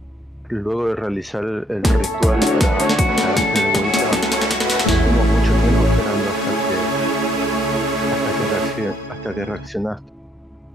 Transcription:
1.83 analog synth bass A1, supersaw synth A3 C#4 E4 G#4 C#5, synth pluck A3 B3 C#4 E4 G#5, harp G#4, clean electric guitar A4, digital synth lead C#5, kick, snare, closed hi-hat, riser
1.95 harp A4
2.04 clean electric guitar A4, harp C#5, closed hi-hat
2.14 harp E5
2.23 analog synth bass A1, supersaw synth A3 C#4 E4 G#4 C#5, harp G#4, digital synth lead C#5, kick, closed hi-hat
2.32 clean electric guitar F#4, harp A4
2.41 analog synth bass D2, supersaw synth A3 C#4 D4 F#4 C#5, synth pluck D4 E4 F#4 A4, digital synth lead C#5, harp C#5, snare, closed hi-hat
2.47 closed hi-hat
2.52 harp D5
2.61 analog synth bass D2, supersaw synth A3 C#4 D4 F#4 B4, harp F#4, clean electric guitar A4, digital synth lead B4, kick, snare, closed hi-hat
2.71 harp A4
2.80 analog synth bass D2, supersaw synth A3 C#4 D4 F#4 C#5, digital synth lead C#5, harp C#5, closed hi-hat
2.89 harp D5, snare
2.98 clean electric guitar F#4, harp F#4, kick, closed hi-hat
3.08 analog synth bass D2, supersaw synth A3 C#4 D4 F#4 B4, harp A4, digital synth lead B4
3.18 harp C#5, snare, closed hi-hat
3.27 analog synth bass D2, supersaw synth A3 C#4 D4 F#4 D5, harp D5, digital synth lead D5
3.35 analog synth bass A1, supersaw synth A3 C#4 E4 C#5, synth pluck A3 B3 C#4 E4 G#5, clean electric guitar A4, digital synth lead C#5, kick, snare, closed hi-hat
3.46 harp A4
3.55 clean electric guitar A4, harp C#5, snare, closed hi-hat
3.65 harp E5
3.75 analog synth bass A2, supersaw synth A3 C#4 E4 G#4 C#5, harp G#4, digital synth lead C#5, kick, snare, closed hi-hat
3.84 clean electric guitar F#4, harp A4
3.94 analog synth bass A1, supersaw synth A3 C#4 E4 G#4 C#5, harp C#5, digital synth lead C#5, snare, closed hi-hat
3.99 closed hi-hat
4.03 harp E5
4.11 analog synth bass F#1, synth pluck A3 C#4 E4 F#4 G#5, supersaw synth A3 C#4 E4 F#4 B4, harp F#4, clean electric guitar A4, digital synth lead B4, kick, snare, closed hi-hat
4.22 harp A4, snare
4.32 analog synth bass F#1, supersaw synth A3 C#4 E4 F#4 C#5, digital synth lead C#5, harp C#5, snare, closed hi-hat
4.41 harp E5, snare
4.51 harp F#4, clean electric guitar F#4, kick, snare, closed hi-hat
4.60 analog synth bass F#2, supersaw synth A3 C#4 E4 F#4 B4, harp A4, digital synth lead B4, snare
4.70 harp C#5, snare, closed hi-hat
4.79 analog synth bass F#1, supersaw synth A3 C#4 E4 F#4 E5, digital synth lead E5, harp E5, snare
4.86 analog synth bass A1, ambient pad C#3 A3 G#5, supersaw synth A3 C#4 E4 G#4 C#5, synth pluck B3 C#4 E4, clean electric guitar E4, harp G#4, digital synth lead C#5, snare, floor tom
4.90 synth pluck A3 G#4

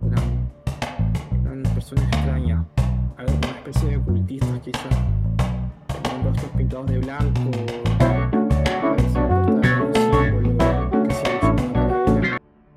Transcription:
0.01 picked electric bass A1, cajon slap
0.17 picked electric bass B1, cajon bass
0.50 cajon slap
0.67 muted picked electric bass stroke, cajon bass
0.82 cajon slap
0.99 picked electric bass A1
1.15 cajon bass, cajon slap
1.32 picked electric bass B1, cajon slap
1.46 cajon slap
1.65 picked electric bass A1, cajon bass
1.80 cajon slap
1.97 picked electric bass B1, cajon bass, cajon slap
2.12 picked electric bass D2, cajon slap
2.44 picked electric bass E2, cajon slap
2.77 picked electric bass B1, cajon bass
3.11 cajon slap
3.28 picked electric bass D2, cajon bass
3.43 cajon slap
3.76 picked electric bass B1, cajon bass, cajon slap
3.93 cajon slap
4.08 picked electric bass F#2, cajon slap
4.26 cajon slap
4.41 picked electric bass B2, cajon bass
4.59 cajon slap
4.74 cajon slap
4.91 picked electric bass B1, cajon bass
5.05 picked electric bass G#1, cajon slap
5.24 picked electric bass A1, cajon slap
5.39 picked electric bass B1, cajon bass
5.72 cajon slap
5.89 muted picked electric bass stroke, cajon bass
6.05 cajon slap
6.22 picked electric bass A1
6.37 cajon bass, cajon slap
6.55 picked electric bass B1, cajon slap
6.69 cajon slap
6.87 picked electric bass A1, cajon slap
7.03 cajon slap
7.20 picked electric bass B1, cajon slap
7.35 picked electric bass B2, cajon slap
7.52 picked electric bass A2, cajon slap
7.68 cajon slap
7.85 picked electric bass A1, cajon slap
8.00 picked electric bass B1, upright piano B2, clean electric guitar A3 B3 D4 F#4 C#5, trombone E4, cajon bass
8.17 upright piano A3 C#4, muted clean electric guitar stroke
8.33 upright piano D3 A3 C#4, clean electric guitar A3, trombone F#4, muted clean electric guitar stroke, cajon slap
8.50 picked electric bass D2, clean electric guitar A3 D4 F#4 C#5, cajon bass
8.64 clean electric guitar A3 D4 F#4 C#5, trombone F#4, muted clean electric guitar stroke, cajon slap
8.82 upright piano D3 A3 C#4, trombone E4
8.97 picked electric bass B1, clean electric guitar B3, muted clean electric guitar stroke, cajon bass, cajon slap
9.15 upright piano B2, clean electric guitar A3 B3 D4 F#4 C#5, trombone D4, cajon slap
9.29 picked electric bass F#2, trombone F#4, muted clean electric guitar stroke, cajon slap
9.47 upright piano D3 A3 C#4, clean electric guitar A3, muted clean electric guitar stroke, cajon slap
9.62 upright piano B2, picked electric bass B2, clean electric guitar F#3 A3 D4 F#4 C#5, cajon bass
9.80 upright piano D3 A3 C#4, muted clean electric guitar stroke, cajon slap
9.94 upright piano B2, clean electric guitar A3, trombone A4, muted clean electric guitar stroke, cajon slap
10.12 picked electric bass B1, upright piano D3 A3 C#4, clean electric guitar A3 D4 F#4 C#5, muted clean electric guitar stroke, cajon bass
10.28 picked electric bass G#1, upright piano A3 C#4, muted clean electric guitar stroke
10.44 picked electric bass A1, clean electric guitar B3, muted clean electric guitar stroke, cajon slap
10.59 picked electric bass B1, upright piano B2, clean electric guitar A3 B3 D4 F#4 C#5, trombone E4, cajon bass
10.78 upright piano A3 C#4, muted clean electric guitar stroke
10.92 upright piano D3 A3 C#4, clean electric guitar A3, trombone F#4, muted clean electric guitar stroke, cajon slap
11.09 clean electric guitar A3 D4 F#4 C#5, muted picked electric bass stroke, cajon bass
11.24 clean electric guitar A3 D4 F#4 C#5, trombone F#4, muted clean electric guitar stroke, cajon slap
11.42 picked electric bass A1, upright piano D3 A3 C#4, trombone E4
11.57 clean electric guitar B3, muted clean electric guitar stroke, cajon bass, cajon slap
11.75 picked electric bass B1, upright piano B2, clean electric guitar A3 B3 D4 F#4 C#5, trombone D4, cajon slap
11.89 trombone F#4, muted clean electric guitar stroke, cajon slap
12.07 picked electric bass A1, upright piano D3 A3 C#4, clean electric guitar A3, muted clean electric guitar stroke, cajon bass
12.22 upright piano B2, clean electric guitar F#3 A3 D4 F#4 C#5, cajon slap

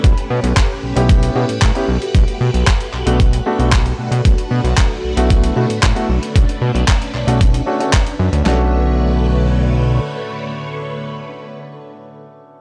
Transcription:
Already playing: string machine A3 C#4 B4
0.04 analog synth bass B1, string machine G4, kick, closed hi-hat
0.18 closed hi-hat
0.30 analog synth bass B2
0.43 analog synth bass B1, closed hi-hat
0.57 kick, clap, closed hi-hat
0.83 analog synth bass B1
0.96 analog synth bass B1, grand piano B3 C#4 E4 G4, closed hi-hat
1.09 kick, closed hi-hat
1.23 closed hi-hat
1.35 analog synth bass B2, grand piano B3 C#4 E4 G4
1.49 analog synth bass A2, closed hi-hat
1.62 analog synth bass A2, kick, clap, closed hi-hat
1.75 grand piano B3 C#4 E4 G4, closed hi-hat
1.88 analog synth bass B1, string machine A3 F#4
2.02 closed hi-hat
2.15 analog synth bass B1, kick, closed hi-hat
2.28 closed hi-hat
2.41 analog synth bass B2
2.54 analog synth bass B1, closed hi-hat
2.67 kick, clap, closed hi-hat
2.81 closed hi-hat
2.93 analog synth bass B1, clap
3.06 analog synth bass B1, grand piano A3 B3 D4 F#4, closed hi-hat
3.20 kick, closed hi-hat
3.33 closed hi-hat
3.46 grand piano A3 B3 D4 F#4
3.59 analog synth bass B1, grand piano A3 B3 D4 F#4, closed hi-hat
3.72 kick, clap, closed hi-hat
3.86 closed hi-hat
3.98 analog synth bass B2, string machine D4
4.11 analog synth bass B2, closed hi-hat
4.25 analog synth bass B1, kick, closed hi-hat
4.38 closed hi-hat
4.51 analog synth bass B2
4.64 analog synth bass B1, closed hi-hat
4.77 kick, clap, closed hi-hat
5.04 analog synth bass B1
5.17 analog synth bass B1, grand piano A3 B3 E4 F#4, closed hi-hat
5.30 kick, closed hi-hat
5.44 closed hi-hat
5.56 analog synth bass B2, grand piano A3 B3 E4 F#4
5.70 analog synth bass A2, closed hi-hat
5.83 analog synth bass A2, kick, clap, closed hi-hat
5.95 grand piano A3 B3 E4 F#4, closed hi-hat
6.09 analog synth bass B1, string machine C#4 B4
6.23 closed hi-hat
6.35 analog synth bass B1, kick, closed hi-hat
6.49 closed hi-hat
6.62 analog synth bass B2
6.75 analog synth bass B1, closed hi-hat
6.88 kick, clap, closed hi-hat
7.02 closed hi-hat
7.14 analog synth bass B1, clap
7.27 analog synth bass B1, grand piano A3 C#4 D4 F#4, closed hi-hat
7.41 kick, closed hi-hat
7.54 closed hi-hat
7.66 grand piano A3 C#4 D4 F#4
7.80 grand piano A3 C#4 D4 F#4, closed hi-hat
7.93 kick, clap, closed hi-hat
8.07 closed hi-hat
8.19 analog synth bass F#2
8.33 analog synth bass D2, closed hi-hat
8.44 analog synth bass B1, string machine D3 A3 B4 C#5, grand piano A3 C#4 D4 F#4, snare, clap

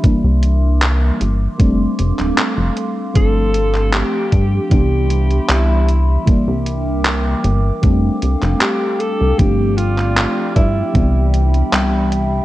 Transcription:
Already playing: ambient pad E5 C6
0.03 analog synth bass C2, fm electric piano E3 G3 A#3 D4, ambient pad A#4 D6, kick, closed hi-hat
0.24 analog synth bass C2
0.43 closed hi-hat
0.82 clap, closed hi-hat
1.21 analog synth bass G1, closed hi-hat
1.58 analog synth bass F1, fm electric piano G3 A3 C4 D4, ambient pad A4 F5, kick, closed hi-hat
1.99 analog synth bass F1, closed hi-hat
2.19 analog synth bass D1, clap, closed hi-hat
2.38 clap, closed hi-hat
2.58 analog synth bass F1
2.77 closed hi-hat
3.14 analog synth bass G1, fm electric piano F3 A3 C4 D4, ambient pad G4, alto saxophone A4, kick, closed hi-hat
3.54 closed hi-hat
3.74 clap
3.93 alto saxophone G4, clap, closed hi-hat
4.32 analog synth bass G2, kick, closed hi-hat
4.70 analog synth bass C2, fm electric piano E3 G3 B3 D4, alto saxophone G4, ambient pad E5 B5, kick, closed hi-hat
5.10 closed hi-hat
5.31 closed hi-hat
5.49 analog synth bass C2, alto saxophone E4, clap, closed hi-hat
5.89 closed hi-hat
6.25 analog synth bass C2, fm electric piano E3 G3 A#3 D4, ambient pad A#4 G5 D6, kick, closed hi-hat
6.48 analog synth bass C2
6.66 closed hi-hat
7.05 clap, closed hi-hat
7.44 analog synth bass G1, closed hi-hat
7.82 analog synth bass F1, fm electric piano G3 A3 C4 D4, ambient pad A4 F5, kick, closed hi-hat
8.22 analog synth bass C2, closed hi-hat
8.42 analog synth bass F1, clap, closed hi-hat
8.61 alto saxophone G4, clap, closed hi-hat
9.00 alto saxophone A4, closed hi-hat
9.21 analog synth bass C2
9.38 analog synth bass G1, fm electric piano F3 A3 C4 D4, alto saxophone G4, ambient pad G4 D5, kick, closed hi-hat
9.77 alto saxophone F4, closed hi-hat
9.98 clap
10.17 clap, closed hi-hat
10.56 analog synth bass G2, alto saxophone E4, kick, closed hi-hat
10.93 analog synth bass C2, fm electric piano E3 G3 B3 D4, ambient pad E5 B5, kick, closed hi-hat
11.34 closed hi-hat
11.54 closed hi-hat
11.73 analog synth bass C2, clap, closed hi-hat
12.12 closed hi-hat

